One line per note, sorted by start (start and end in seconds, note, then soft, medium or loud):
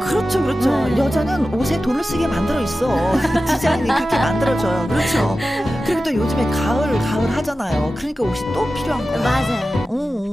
0.00 0.85 F#4 medium
0.04 0.80 G1 medium
0.04 0.80 G2 medium
0.04 0.79 D3 soft
0.04 0.79 G3 medium
0.04 0.79 G3 soft
0.04 0.79 B3 medium
0.04 0.80 B3 soft
0.04 0.80 D4 medium
0.04 0.81 B4 medium
0.81 1.56 D2 medium
0.81 0.82 D3 soft
0.81 1.56 D3 medium
0.81 1.56 G3 soft
0.81 1.56 B3 medium
0.81 1.56 B3 soft
0.81 1.56 D4 medium
0.81 1.56 G4 medium
0.81 1.57 G4 medium
0.86 0.97 F#4 medium
1.12 1.23 E4 medium
1.25 1.47 D4 medium
1.59 1.81 G1 medium
1.59 1.81 G2 medium
1.59 1.81 D3 medium
1.59 1.81 G3 soft
1.59 1.81 B3 medium
1.59 1.81 B3 soft
1.59 1.81 D4 medium
1.59 1.81 G4 medium
1.63 1.86 F#4 medium
1.88 2.86 G#4 loud
2.09 2.83 E2 medium
2.09 2.82 D3 medium
2.09 2.83 E3 medium
2.09 2.82 G#3 soft
2.09 2.82 G#3 medium
2.09 2.83 B3 medium
2.09 2.83 D4 medium
2.09 2.83 E4 medium
2.09 2.84 E4 medium
2.84 3.58 B1 medium
2.84 3.58 B2 medium
2.84 3.57 D3 medium
2.84 3.58 G#3 medium
2.84 3.59 B3 medium
2.84 3.58 D4 medium
2.84 3.58 E4 medium
2.84 3.59 E4 medium
2.84 3.13 G#4 medium
3.14 3.19 F#4 medium
3.27 3.49 E4 medium
3.61 3.83 E2 medium
3.61 3.83 D3 medium
3.61 3.83 E3 medium
3.61 3.83 G#3 medium
3.61 3.83 B3 medium
3.61 3.84 D4 medium
3.61 3.75 D4 medium
3.61 3.83 E4 medium
3.61 3.84 E4 medium
3.89 4.85 E4 medium
4.10 4.84 A1 medium
4.10 4.85 A1 medium
4.10 4.84 A2 medium
4.10 4.84 D3 medium
4.10 4.84 G3 medium
4.10 4.85 A3 medium
4.10 4.85 D4 medium
4.10 4.85 E4 medium
4.10 4.85 G4 medium
4.88 5.10 E1 medium
4.88 5.10 E2 medium
4.88 5.10 D3 medium
4.88 5.10 G3 medium
4.88 5.10 A3 medium
4.88 5.10 D4 medium
4.88 5.10 E4 medium
4.88 5.25 E4 medium
4.88 5.10 G4 medium
5.13 5.35 A1 medium
5.13 5.35 A2 medium
5.13 5.35 C#3 medium
5.13 5.35 F#3 medium
5.13 5.35 A3 medium
5.13 5.35 C#4 medium
5.13 5.35 E4 medium
5.13 5.35 F#4 medium
5.28 5.33 D4 medium
5.42 5.93 C#4 medium
5.65 5.86 E1 medium
5.65 5.87 E1 medium
5.65 5.86 E2 medium
5.65 5.86 C#3 medium
5.65 5.86 F#3 medium
5.65 5.86 A3 medium
5.65 5.86 C#4 medium
5.65 5.87 E4 medium
5.65 5.87 F#4 medium
5.93 6.04 E4 medium
6.14 6.88 D2 medium
6.14 6.88 D3 medium
6.14 6.88 F#3 medium
6.14 6.88 A3 medium
6.14 6.89 D4 medium
6.14 6.89 E4 medium
6.14 6.89 F#4 medium
6.20 7.16 D4 medium
6.91 7.13 A1 medium
6.91 7.14 A1 medium
6.91 7.13 A2 medium
6.91 7.13 D3 medium
6.91 7.13 F#3 medium
6.91 7.14 A3 medium
6.91 7.14 D4 medium
6.91 7.14 E4 medium
6.91 7.14 F#4 medium
7.16 7.40 F#1 medium
7.16 7.39 F#2 medium
7.16 7.39 C#3 medium
7.16 7.39 F#3 medium
7.16 7.39 A#3 medium
7.16 7.40 A#3 medium
7.16 7.39 E4 medium
7.16 7.40 E4 medium
7.16 7.40 F#4 medium
7.69 7.91 C#2 medium
7.69 7.92 C#2 medium
7.69 7.91 C#3 medium
7.69 7.92 F#3 medium
7.69 7.92 A#3 medium
7.69 7.92 E4 medium
7.69 7.92 F#4 medium
8.21 8.43 B1 soft
8.21 8.44 B1 soft
8.21 8.43 B2 soft
8.21 8.43 D3 soft
8.21 8.43 F#3 soft
8.21 8.43 B3 soft
8.21 8.43 D4 soft
8.21 8.43 F#4 soft
8.21 8.44 F#4 soft
8.21 9.00 B4 medium
8.45 9.19 F#1 medium
8.45 9.20 F#1 medium
8.45 9.19 F#2 medium
8.45 9.18 D3 medium
8.45 9.19 F#3 soft
8.45 9.20 B3 soft
8.45 9.20 B3 medium
8.45 9.20 D4 medium
8.45 9.20 F#4 medium
8.99 9.25 D5 medium
9.23 9.44 B1 medium
9.23 9.45 B1 medium
9.23 9.44 B2 medium
9.23 9.44 D3 medium
9.23 9.44 F#3 medium
9.23 9.44 B3 medium
9.23 9.44 D4 medium
9.23 9.44 F#4 medium
9.23 9.45 F#4 medium
9.23 9.63 E5 medium
9.62 9.75 D5 medium
9.73 9.86 F#1 medium
9.73 9.86 F#2 medium
9.73 9.86 D3 medium
9.73 9.86 F#3 medium
9.73 9.86 B3 medium
9.73 9.86 D4 medium
9.73 9.86 F#4 medium
9.73 9.86 B4 medium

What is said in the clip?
그렇죠, 그렇죠. 네. 여자는 옷에 돈을 쓰게 만들어 있어. 디자인이 그렇게 만들어져요. 그렇죠. 그리고 또 요즘에 가을 가을 하잖아요. 그러니까 옷이 또 필요한 거야. 맞아요. 어, 어.